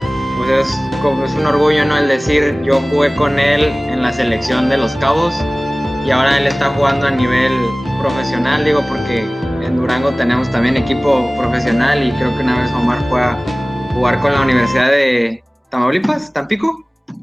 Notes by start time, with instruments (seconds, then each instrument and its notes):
0.00 fretless electric bass C2, grand piano C3 C4 E4 G4 C5, string section E3 C4 G4, kick, floor tom, crash, impact
0.05 violin C6
0.69 fretless electric bass C2, violin A5, floor tom
0.92 fretless electric bass C2, grand piano C4 E4 G4 C5, snare
1.36 violin G5, floor tom
1.80 grand piano C4 E4 G4 C5, string section C4, floor tom
2.26 fretless electric bass E2, grand piano C4 E4 G4 C5, kick
2.49 floor tom
2.71 grand piano E3 C4 G4 C5, violin E5, snare
3.16 fretless electric bass C2, violin F5, floor tom
3.38 floor tom
3.60 fretless electric bass D2, string section D3 A3 F4, grand piano D3 D4 F4 A4 D5, kick, floor tom
4.28 fretless electric bass D2, floor tom
4.45 violin A5
4.50 grand piano D4 F4 A4 D5, violin G5, snare
4.95 violin A5, floor tom
5.39 fretless electric bass D2, grand piano D4 F4 A4 D5, kick, floor tom
5.83 grand piano D4 F4 A4 B4, kick
6.07 floor tom
6.27 fretless electric bass C2, grand piano D4 F4 A4 D5, violin F5, snare
6.74 fretless electric bass B1, floor tom
6.96 floor tom
7.17 fretless electric bass C2, grand piano C3 C4 E4 G4 C5, string section C3 G3 E4, violin C6, kick, floor tom
7.85 fretless electric bass C2, violin A5, floor tom
8.07 fretless electric bass C2, grand piano C4 E4 G4 D5, snare
8.52 violin G5, floor tom
8.97 grand piano C4 E4 G4 A4, floor tom
9.42 fretless electric bass E2, grand piano C4 E4 G4 B4, kick
9.66 floor tom
9.87 grand piano C4 E4 G4 C5, violin E5, snare
10.32 fretless electric bass C2, floor tom
10.55 floor tom
10.76 fretless electric bass D2, string section D3 A3 F4, grand piano D3 D4 F4 A4 D5, kick, floor tom
10.80 violin F5
11.44 fretless electric bass D2, floor tom
11.64 grand piano D4 F4 A4 D5, snare
11.69 violin F5
12.11 violin A5, floor tom
12.55 fretless electric bass D2, grand piano D4 F4 A4 D5, floor tom
12.99 grand piano D4 F4 A4 C5, kick
13.23 floor tom
13.45 fretless electric bass C2, grand piano D4 F4 A4 E5, violin A5, snare
13.90 fretless electric bass B1, kick, floor tom
14.13 floor tom
14.33 fretless electric bass C2, grand piano C3 C4 E4 G4 C5, string section C3 G3 E4, violin section A5, violin C6, kick, floor tom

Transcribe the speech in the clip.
pues es, es un orgullo, ¿no? El decir, yo jugué con él en la selección de los Cabos y ahora él está jugando a nivel profesional, digo, porque en Durango tenemos también equipo profesional y creo que una vez Omar fue a jugar con la Universidad de Tamaulipas, Tampico,